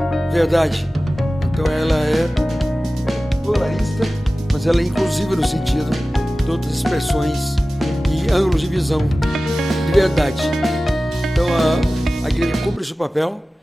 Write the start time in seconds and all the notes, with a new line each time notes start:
Already playing: F#1 F#3
0.00 D#4 C#5 F5
0.11 D#4 C#5 D#5
0.47 F#1
0.71 snare
0.94 F#1, high tom
1.07 high tom
1.18 F#1 C#4 C#5, mid tom
1.42 A#1, floor tom
1.54 floor tom
1.65 B1 D#3 B3 C#4 D#4 B4, kick, crash
1.78 closed hi-hat
1.90 kick, closed hi-hat
2.01 closed hi-hat
2.13 snare
2.26 closed hi-hat
2.36 A#1 D#3 B3 C#4 D#4 D#5, kick, closed hi-hat
2.49 snare, closed hi-hat
2.60 B1 D#4 D#5, kick, closed hi-hat
2.85 closed hi-hat
2.96 closed hi-hat
3.07 C#4 C#5, snare
3.32 F#1, kick, closed hi-hat
3.44 closed hi-hat
3.54 G#1 D#3 G#3 B3 D#4 D#5, kick, closed hi-hat
3.67 closed hi-hat
3.79 kick, closed hi-hat
3.91 closed hi-hat
4.02 snare
4.15 closed hi-hat
4.26 G#1, kick, closed hi-hat
4.38 closed hi-hat
4.50 kick, closed hi-hat
4.74 G#1, kick, closed hi-hat
4.85 closed hi-hat
4.96 G#1 D#4 D#5, snare
5.09 closed hi-hat
5.20 A#1, closed hi-hat
5.33 closed hi-hat
5.42 D#3 B3 C#4 F#4 F#5, kick, closed hi-hat
5.68 kick, closed hi-hat
5.80 closed hi-hat
5.92 snare
6.14 A#1 G#4 G#5, kick, closed hi-hat
6.27 closed hi-hat
6.39 B1, kick, closed hi-hat
6.50 closed hi-hat
6.62 closed hi-hat
6.74 closed hi-hat
6.85 F#4 F#5, snare
6.98 closed hi-hat
7.09 C#2 C#3 F4 F5, kick, closed hi-hat
7.22 closed hi-hat
7.34 C#2, closed hi-hat
7.46 closed hi-hat
7.58 kick, closed hi-hat
7.70 closed hi-hat
7.80 D#3 F3 C#4, snare
7.94 closed hi-hat
8.05 C#2, kick, closed hi-hat
8.17 snare, closed hi-hat
8.29 kick, closed hi-hat
8.41 closed hi-hat
8.52 C#2, kick, closed hi-hat
8.64 closed hi-hat
8.76 C#2, high tom
8.99 C#2, mid tom
9.11 floor tom
9.22 D#2 D#3 F#3 A#3 D#4 F#4 A#4, kick, crash, tambourine
9.35 D#4
9.46 A#3 A#4, hi-hat pedal, open hi-hat, tambourine
9.59 C#4
9.70 snare, hi-hat pedal, open hi-hat, tambourine
9.92 C#2 D#3 F#3 A#3 C#4 C#5, kick, hi-hat pedal, open hi-hat, tambourine
10.17 D#2 D#4, kick, hi-hat pedal, open hi-hat, tambourine
10.29 open hi-hat
10.39 D#4 D#5, hi-hat pedal, open hi-hat, tambourine
10.53 D#4, hi-hat pedal
10.63 F4 F5, snare, hi-hat pedal, open hi-hat, tambourine
10.76 tambourine
10.86 B1 B3 D#4 D#5, kick, hi-hat pedal, open hi-hat, tambourine
11.11 B1, hi-hat pedal, open hi-hat, tambourine
11.24 D#4
11.35 kick, hi-hat pedal, open hi-hat, tambourine
11.47 C#4, open hi-hat
11.59 D#3 F#3 B3, snare, hi-hat pedal, open hi-hat, tambourine
11.71 hi-hat pedal
11.83 B1, kick, hi-hat pedal, open hi-hat, tambourine
11.95 snare, tambourine
12.07 D#4, kick, hi-hat pedal, open hi-hat, tambourine
12.19 open hi-hat
12.30 B1, kick, hi-hat pedal, open hi-hat, tambourine
12.42 D#4, hi-hat pedal
12.54 B1, snare, hi-hat pedal, open hi-hat, tambourine
12.65 tambourine